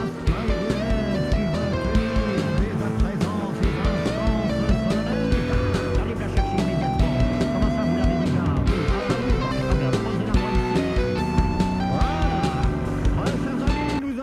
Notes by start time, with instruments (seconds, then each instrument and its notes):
Already playing: overdriven electric guitar E2 B2 E3, tonewheel organ D4 E4 G4 B4
0.07 muted fingered electric bass stroke
0.18 snare
0.26 fingered electric bass B1, overdriven electric guitar E2 B2 E3, kick, open hi-hat
0.48 lead electric guitar D5, muted fingered electric bass stroke, kick
0.60 snare
0.69 fingered electric bass C2, snare, open hi-hat
0.74 lead electric guitar E5
0.90 kick
1.11 fingered electric bass D2, lead electric guitar D5, open hi-hat
1.32 lead electric guitar E5, kick
1.53 fingered electric bass E2, lead electric guitar D5, snare
1.62 high tom
1.73 lead electric guitar C5, mid tom
1.85 floor tom
1.95 overdriven electric guitar A2 E3 A3, fingered electric bass A2, tonewheel organ C4 E4 G4 A4, kick, open hi-hat
2.16 kick
2.27 snare
2.37 fingered electric bass G2, snare, open hi-hat
2.58 kick
2.79 fingered electric bass A2, open hi-hat
3.00 muted fingered electric bass stroke, kick
3.20 fingered electric bass F#2, snare, open hi-hat
3.44 muted fingered electric bass stroke
3.53 snare
3.63 fingered electric bass E2, overdriven electric guitar A2 E3 A3, kick, open hi-hat
3.85 lead electric guitar D5, kick
3.95 snare
4.05 fingered electric bass B1, lead electric guitar E5, snare, open hi-hat
4.27 kick
4.48 fingered electric bass C2, lead electric guitar D5, open hi-hat
4.69 lead electric guitar E5, kick
4.90 fingered electric bass A1, lead electric guitar D5, snare, open hi-hat
5.13 lead electric guitar B4
5.23 snare
5.31 fingered electric bass E1, overdriven electric guitar E2 B2 E3, tonewheel organ D4 E4 G4 B4, kick, open hi-hat
5.53 kick
5.74 fingered electric bass F#1, snare, open hi-hat
5.95 kick
6.16 fingered electric bass G1, open hi-hat
6.37 lead electric guitar G5, kick
6.57 fingered electric bass C2, lead electric guitar E5, snare, open hi-hat
6.82 lead electric guitar G5
6.99 fingered electric bass B1, overdriven electric guitar E2 B2 E3, lead electric guitar E5, kick, open hi-hat
7.20 kick
7.32 snare
7.40 fingered electric bass D2, snare, open hi-hat
7.62 kick
7.83 fingered electric bass E2, open hi-hat
8.04 kick
8.25 fingered electric bass F#2, snare
8.35 high tom
8.46 mid tom
8.57 floor tom
8.66 fingered electric bass G2, overdriven electric guitar C3 G3 C4, tonewheel organ E4 G4 B4 C5, lead electric guitar A4, kick, open hi-hat
8.88 lead electric guitar G4, muted fingered electric bass stroke, kick
8.99 lead electric guitar B4, snare
9.09 fingered electric bass B2, lead electric guitar C5, snare, open hi-hat
9.21 lead electric guitar B4
9.30 lead electric guitar A4, kick
9.41 lead electric guitar C5
9.50 fingered electric bass C3, lead electric guitar D5, open hi-hat
9.62 lead electric guitar C5
9.72 lead electric guitar B4, kick
9.92 fingered electric bass A2, lead electric guitar G4, snare, open hi-hat
10.25 snare
10.33 fingered electric bass B2, overdriven electric guitar B2 F#3 B3, tonewheel organ D#4 A4 B4, kick, open hi-hat
10.37 lead electric guitar A5
10.55 kick
10.66 snare
10.75 fingered electric bass E2, lead electric guitar D#5, snare, open hi-hat
10.96 lead electric guitar B4, muted fingered electric bass stroke, kick
11.15 fingered electric bass D#2, lead electric guitar A5, open hi-hat
11.38 kick
11.59 fingered electric bass F#2, snare, open hi-hat
11.80 lead electric guitar G5
11.92 snare
11.99 overdriven electric guitar E2 B2, fingered electric bass E2, tonewheel organ D4 E4 G4 B4, kick, open hi-hat
12.03 overdriven electric guitar E3
12.22 kick
12.42 fingered electric bass D2, snare, open hi-hat
12.63 kick
12.84 fingered electric bass G1, open hi-hat
13.05 kick
13.26 fingered electric bass A1, snare, open hi-hat
13.47 muted fingered electric bass stroke
13.58 snare
13.67 fingered electric bass B1, overdriven electric guitar E2 B2 E3, lead electric guitar A5, kick, snare
13.88 snare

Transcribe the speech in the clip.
la Sky Roulette qui va tenir dès à présent ses instances solennelles. Garde, allez me la chercher immédiatement. Comment ça, vous l'avez déjà? Oui, ah, ah oui, bah, très bien. Posez-la moi ici. Voilà. Ouais, chers amis, nous